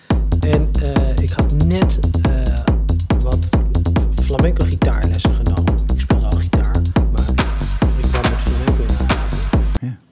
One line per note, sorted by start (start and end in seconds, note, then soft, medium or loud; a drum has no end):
0.10 kick loud
0.10 closed hi-hat medium
0.32 0.40 F2 medium
0.32 closed hi-hat medium
0.42 0.59 F2 loud
0.42 closed hi-hat soft
0.53 kick loud
0.53 closed hi-hat medium
0.75 0.91 C2 medium
0.75 closed hi-hat medium
0.85 closed hi-hat soft
0.96 kick loud
0.96 closed hi-hat medium
1.17 1.34 F2 loud
1.17 closed hi-hat medium
1.28 closed hi-hat soft
1.39 kick loud
1.39 closed hi-hat medium
1.50 closed hi-hat soft
1.60 1.76 F2 loud
1.60 closed hi-hat medium
1.71 closed hi-hat medium
1.82 kick loud
1.82 closed hi-hat medium
2.03 2.11 F2 loud
2.03 closed hi-hat medium
2.14 2.30 F2 medium
2.14 closed hi-hat soft
2.25 kick loud
2.25 closed hi-hat medium
2.46 2.62 C2 loud
2.46 closed hi-hat medium
2.57 closed hi-hat soft
2.68 kick loud
2.68 closed hi-hat medium
2.89 3.05 F2 loud
2.89 closed hi-hat medium
3.00 closed hi-hat soft
3.10 kick loud
3.10 closed hi-hat medium
3.21 closed hi-hat soft
3.32 3.48 F2 loud
3.32 closed hi-hat medium
3.43 closed hi-hat soft
3.53 kick loud
3.53 closed hi-hat medium
3.75 3.83 F2 loud
3.75 closed hi-hat medium
3.85 4.02 F2 loud
3.85 closed hi-hat soft
3.96 kick loud
3.96 closed hi-hat medium
4.18 4.34 C2 loud
4.18 closed hi-hat medium
4.28 closed hi-hat soft
4.39 kick loud
4.39 closed hi-hat medium
4.60 4.76 F2 loud
4.60 closed hi-hat medium
4.71 closed hi-hat soft
4.82 kick loud
4.82 closed hi-hat medium
4.93 closed hi-hat soft
5.03 5.19 F2 loud
5.03 closed hi-hat medium
5.14 closed hi-hat soft
5.25 kick loud
5.25 closed hi-hat medium
5.35 closed hi-hat soft
5.46 5.54 F2 loud
5.46 closed hi-hat medium
5.57 5.73 F2 loud
5.57 closed hi-hat soft
5.68 kick loud
5.68 closed hi-hat medium
5.78 closed hi-hat soft
5.89 6.05 C2 medium
5.89 closed hi-hat medium
6.00 closed hi-hat soft
6.10 kick loud
6.10 closed hi-hat medium
6.21 closed hi-hat soft
6.32 6.48 F2 medium
6.32 closed hi-hat medium
6.43 closed hi-hat soft
6.53 kick loud
6.53 closed hi-hat medium
6.64 closed hi-hat soft
6.75 6.91 F2 loud
6.75 closed hi-hat medium
6.85 closed hi-hat soft
6.96 kick loud
6.96 closed hi-hat medium
7.18 7.26 C2 loud
7.18 open hi-hat medium
7.28 7.44 C2 loud
7.28 closed hi-hat soft
7.39 kick loud
7.39 clap loud
7.39 closed hi-hat medium
7.60 7.76 G1 loud
7.60 open hi-hat medium
7.71 closed hi-hat soft
7.82 kick loud
7.82 closed hi-hat medium
8.03 8.19 C2 medium
8.03 open hi-hat loud
8.14 clap soft
8.14 closed hi-hat soft
8.25 kick loud
8.25 clap loud
8.25 closed hi-hat medium
8.35 closed hi-hat soft
8.46 8.62 C2 loud
8.46 open hi-hat medium
8.57 closed hi-hat soft
8.68 kick loud
8.68 closed hi-hat medium
8.89 8.97 C2 medium
8.89 open hi-hat medium
9.00 9.16 C2 medium
9.00 closed hi-hat soft
9.10 kick loud
9.10 clap loud
9.10 closed hi-hat medium
9.32 9.48 G1 medium
9.32 open hi-hat medium
9.43 closed hi-hat soft
9.53 kick loud
9.53 closed hi-hat medium